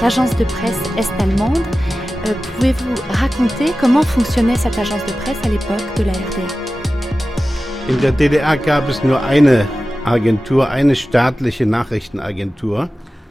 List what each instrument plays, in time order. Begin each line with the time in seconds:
Already playing: ambient pad D#2 F#3 F4 G#4 C#5
0.14 closed hi-hat
0.32 kick, closed hi-hat
0.49 closed hi-hat
0.67 closed hi-hat
0.85 closed hi-hat
1.02 closed hi-hat
1.20 kick, closed hi-hat
1.38 closed hi-hat
1.47 kick
1.55 closed hi-hat
1.73 ambient pad G#3 F4 B4 C#5, kick, closed hi-hat
1.91 closed hi-hat
2.08 closed hi-hat
2.26 closed hi-hat
2.43 closed hi-hat
2.61 kick, closed hi-hat
2.79 closed hi-hat
2.96 closed hi-hat
3.14 kick, closed hi-hat
3.32 closed hi-hat
3.49 closed hi-hat
3.67 closed hi-hat
3.85 closed hi-hat
4.02 kick, closed hi-hat
4.20 closed hi-hat
4.29 kick
4.38 closed hi-hat
4.55 ambient pad A#4, kick, closed hi-hat
4.73 closed hi-hat
4.91 closed hi-hat
5.08 closed hi-hat
5.26 closed hi-hat
5.43 kick, closed hi-hat
5.61 closed hi-hat
5.79 closed hi-hat
5.96 kick, closed hi-hat
6.14 closed hi-hat
6.32 closed hi-hat
6.49 closed hi-hat
6.67 closed hi-hat
6.85 kick, closed hi-hat
7.02 closed hi-hat
7.11 kick
7.20 closed hi-hat
7.37 ambient pad G#3 D#4 F4 F#4 C#5, kick, crash
7.90 snare
8.00 snare
8.08 kick